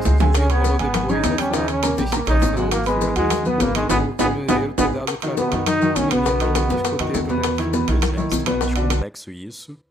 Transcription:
Already playing: trombone G#3, grand piano C4 C5 C6
0.05 upright bass C#2, high bongo, low bongo, low timbale, maracas
0.20 grand piano G#3 G#4 G#5, trombone C4, high bongo, low conga, low timbale, maracas
0.34 trombone C#4, high bongo, high conga, high timbale, maracas
0.50 trombone B3, grand piano C#4 C#5 C#6, high bongo, high conga, high timbale, maracas
0.64 high bongo, high conga, maracas
0.79 upright bass G#1, grand piano G#3 G#4 G#5, trombone B3, high bongo, high conga, high timbale, maracas
0.94 high bongo, high conga, low conga, high timbale, maracas
1.09 grand piano C#3 C#4 C#5, trombone D#4, high conga, low conga, maracas
1.24 upright bass D#2, high bongo, low bongo, high conga, high timbale, low timbale, maracas
1.38 grand piano G3 G4 G5, trombone C#4, high bongo, high conga, high timbale, maracas
1.53 grand piano C#3 C#4 C#5, trombone D#4, high bongo, high conga, maracas
1.68 trombone C#4, high bongo, high conga, high timbale, maracas
1.83 grand piano A#3 A#4 A#5, high bongo, high conga, high timbale, maracas
1.98 upright bass A#1, grand piano G3 G4 G5, high bongo, high conga, maracas
2.12 grand piano A#3 A#4 A#5, high bongo, high conga, high timbale, maracas
2.27 upright bass A#1, grand piano C#4 C#5 C#6, trombone D#4, high conga, high timbale, maracas
2.42 upright bass G#1, high bongo, low bongo, high conga, low timbale, maracas
2.56 grand piano F#3 F#4 F#5, trombone G#3, high bongo, high conga, maracas
2.71 trombone A#3, high bongo, high conga, high timbale, maracas
2.86 trombone G#3, grand piano B3 B4 B5, high bongo, high conga, high timbale, maracas
3.01 high bongo, high conga, maracas
3.16 upright bass D#2, grand piano F#3 F#4 F#5, trombone G#3, high bongo, high conga, high timbale, maracas
3.30 high bongo, high conga, low conga, high timbale, maracas
3.45 grand piano B2 B3 B4, trombone B3, high conga, low conga, maracas
3.60 upright bass G#1, trombone A#3, high bongo, low bongo, high conga, high timbale, maracas
3.75 grand piano D#3 D#4 D#5, trombone G#3, high bongo, high conga, high timbale, maracas
3.89 upright bass G#1, trombone B3, grand piano D#4 F#4 G#4, low bongo, high conga, high timbale, maracas
4.19 upright bass G#1, trombone B3, grand piano D#4 F#4 G#4, low bongo, high conga, high timbale, maracas
4.49 upright bass G#1, trombone B3, grand piano D#4 F#4 G#4, low bongo, high conga, high timbale, maracas
4.78 upright bass G#1, trombone B3, grand piano D#4 F#4 G#4, low bongo, high conga, high timbale, maracas
5.07 high bongo, high conga, high timbale, maracas
5.22 grand piano D#3 D#4 F#4, high bongo, high conga, high timbale, maracas
5.37 grand piano B2 B3 B4, trombone B3, high bongo, high conga, maracas
5.52 upright bass F#2, grand piano D#3 D#4 F#4, high bongo, high conga, high timbale, maracas
5.66 trombone D#4, high bongo, high conga, low conga, high timbale, maracas
5.82 grand piano D#3 D#4 F#4, high conga, low conga, maracas
5.96 upright bass B1, trombone C#4, high bongo, low bongo, high conga, high timbale, maracas
6.11 grand piano B2 B3 B4, trombone B3, high bongo, high conga, high timbale, maracas
6.26 grand piano B2 B3 B4, high bongo, high conga, maracas
6.40 grand piano D#3 D#4 F#4, high bongo, high conga, high timbale, maracas
6.55 grand piano D#3 D#4 F#4, high bongo, high conga, high timbale, maracas
6.70 upright bass F#2, grand piano B2 B3 B4, high bongo, high conga, maracas
6.85 high bongo, high conga, high timbale, maracas
6.99 upright bass F#2, grand piano D#3 D#4 F#4, high conga, high timbale, maracas
7.14 upright bass E2, high bongo, low bongo, high conga, low timbale, maracas
7.29 grand piano B2 B3 B4, high bongo, high conga, maracas
7.44 high bongo, high timbale, maracas
7.58 grand piano D#3 D#4 E4, high bongo, high conga, high timbale, maracas
7.73 grand piano B2 B3 B4, high bongo, high conga, maracas
7.88 upright bass B1, grand piano D#3 D#4 E4, high bongo, high conga, high timbale, maracas
8.02 high bongo, high conga, low conga, high timbale, maracas
8.17 grand piano D#3 D#4 E4, high conga, low conga, maracas
8.32 upright bass B1, high bongo, low bongo, high conga, high timbale, maracas
8.46 grand piano B2 B3 B4, high bongo, high conga, high timbale, maracas
8.61 grand piano B2 B3 B4, high bongo, high conga, maracas
8.76 grand piano D3 D4 F#4, high bongo, high conga, high timbale, maracas
8.90 grand piano D3 D4 F#4, high bongo, high conga, high timbale, maracas

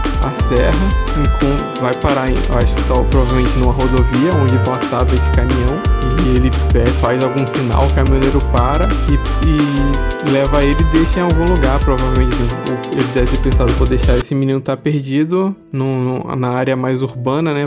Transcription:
Already playing: sub bass E1, felt piano B3 C4 E4 G4, muted trumpet A4, analog synth pad A4 G5 A5
0.05 snare, closed hi-hat
0.14 kick, closed hi-hat
0.21 felt piano B3 C4 E4 F#4, closed hi-hat
0.36 sub bass A1, felt piano A3 C4, muted trumpet D5, kick, closed hi-hat
0.40 felt piano E4 G4
0.56 muted trumpet C5, closed hi-hat
0.65 closed hi-hat
0.73 snare, closed hi-hat
0.90 sub bass E1, kick, closed hi-hat
1.07 muted trumpet E5, snare, closed hi-hat
1.16 cross-stick
1.25 kick, closed hi-hat
1.41 snare, closed hi-hat
1.50 cross-stick, closed hi-hat
1.57 felt piano B3 C4 E4 G4, closed hi-hat
1.73 felt piano B3 C4, closed hi-hat
1.77 felt piano E4 G4
1.93 closed hi-hat
2.02 closed hi-hat
2.10 snare, closed hi-hat
2.27 sub bass E1, cross-stick, closed hi-hat
2.36 snare, closed hi-hat
2.44 closed hi-hat, swell
2.53 cross-stick, closed hi-hat
2.59 felt piano B3 C4 E4 G4, kick, closed hi-hat
2.70 sub bass B1
2.76 felt piano B3 C4 E4 A4, snare, closed hi-hat
2.87 closed hi-hat
2.95 sub bass G1, closed hi-hat
3.04 sub bass A1
3.09 sub bass G1, felt piano A#3 D4, analog synth pad G4 F5, kick, closed hi-hat, crash
3.13 felt piano F4 A5
3.29 muted trumpet D5, closed hi-hat
3.38 closed hi-hat
3.46 snare, closed hi-hat
3.63 kick, cross-stick, closed hi-hat
3.80 sub bass F1, muted trumpet A#4, snare, closed hi-hat
3.89 cross-stick
3.97 kick, closed hi-hat
4.14 muted trumpet C5, snare, closed hi-hat
4.23 cross-stick, closed hi-hat
4.30 sub bass G2, felt piano A#3 D4 F4 A4, closed hi-hat
4.45 felt piano A#3 D4, muted trumpet A#4, closed hi-hat
4.49 felt piano F4 A4
4.65 muted trumpet A4, closed hi-hat
4.74 closed hi-hat
4.82 snare, closed hi-hat
4.99 sub bass D2, closed hi-hat
5.08 snare, closed hi-hat
5.17 muted trumpet A#4, closed hi-hat
5.25 cross-stick, closed hi-hat
5.34 kick, closed hi-hat
5.51 muted trumpet C5, snare, closed hi-hat
5.59 kick, closed hi-hat
5.66 felt piano A#3 D4 F4 G4, muted trumpet D5, closed hi-hat
5.81 sub bass G1, felt piano A#3 D4, kick, closed hi-hat
5.86 felt piano F4 A4
6.02 closed hi-hat
6.11 closed hi-hat
6.19 snare, closed hi-hat
6.36 sub bass D2, kick, cross-stick, closed hi-hat
6.53 snare, closed hi-hat
6.62 cross-stick
6.70 kick, closed hi-hat
6.87 snare, closed hi-hat
6.96 cross-stick, closed hi-hat
7.02 felt piano A#3 D4 F4 A4, closed hi-hat
7.18 felt piano A#3 D4, closed hi-hat
7.22 felt piano F4 A4
7.38 closed hi-hat
7.47 closed hi-hat
7.55 snare, closed hi-hat
7.72 sub bass D2, closed hi-hat
7.81 snare, closed hi-hat
7.89 closed hi-hat
7.98 cross-stick, closed hi-hat
8.04 sub bass D1, felt piano A#3 D4 F4 A4, kick, closed hi-hat
8.21 felt piano A#3 D4 F4 A#4, snare, closed hi-hat
8.32 kick, closed hi-hat
8.40 sub bass C2, closed hi-hat
8.54 sub bass A1, felt piano B3 C4, analog synth pad A4 G5, muted trumpet E5, kick, closed hi-hat
8.58 felt piano E4 G4
8.74 closed hi-hat
8.83 closed hi-hat
8.91 snare, closed hi-hat
9.08 muted trumpet C5, kick, cross-stick, closed hi-hat
9.25 sub bass G1, muted trumpet D5, snare, closed hi-hat
9.34 cross-stick
9.43 kick, closed hi-hat
9.59 muted trumpet C5, snare, closed hi-hat
9.68 cross-stick, closed hi-hat
9.75 sub bass E1, felt piano B3 C4 E4 G4, closed hi-hat
9.90 felt piano B3 C4, muted trumpet B4, closed hi-hat
9.95 felt piano E4 G4
10.11 closed hi-hat
10.20 closed hi-hat
10.28 snare, closed hi-hat
10.45 sub bass E1, muted trumpet A4, closed hi-hat
10.54 snare, closed hi-hat
10.62 muted trumpet C5, closed hi-hat
10.71 cross-stick, closed hi-hat
10.79 kick, closed hi-hat
10.96 snare, closed hi-hat
11.05 kick, closed hi-hat
11.11 felt piano B3 C4 E4 F#4, muted trumpet C5, closed hi-hat
11.27 sub bass A1, felt piano B3 C4, muted trumpet B4, analog synth pad A5, kick, closed hi-hat
11.31 felt piano E4 G4
11.47 closed hi-hat
11.56 closed hi-hat
11.64 snare, closed hi-hat
11.81 sub bass E1, muted trumpet A4, kick, closed hi-hat
11.98 snare, closed hi-hat
12.07 cross-stick
12.15 kick, closed hi-hat
12.32 snare, closed hi-hat
12.41 cross-stick, closed hi-hat
12.48 felt piano B3 C4 E4 G4, closed hi-hat
12.63 felt piano B3 C4, closed hi-hat
12.68 felt piano E4 G4
12.84 closed hi-hat
12.92 closed hi-hat
13.01 snare, closed hi-hat
13.18 sub bass E1, cross-stick, closed hi-hat
13.26 snare, closed hi-hat
13.35 closed hi-hat
13.44 cross-stick, closed hi-hat
13.50 felt piano B3 C4 E4 G4, kick, closed hi-hat
13.61 sub bass B1
13.67 felt piano B3 C4 E4 A4, snare, closed hi-hat
13.78 kick, closed hi-hat
13.86 sub bass G1, closed hi-hat
13.95 sub bass A1
14.00 sub bass G1, felt piano A#3 D4, analog synth pad G4 F5, kick, closed hi-hat, crash
14.04 felt piano F4 A4
14.12 cross-stick

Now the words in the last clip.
a serra, vai parar, acho tá, provavelmente numa rodovia onde passava esse caminhão e ele faz algum sinal, o caminhoneiro para e, e leva ele e deixa em algum lugar, provavelmente assim, ele deve ter pensado, vou deixar esse menino tá perdido na área mais urbana, né,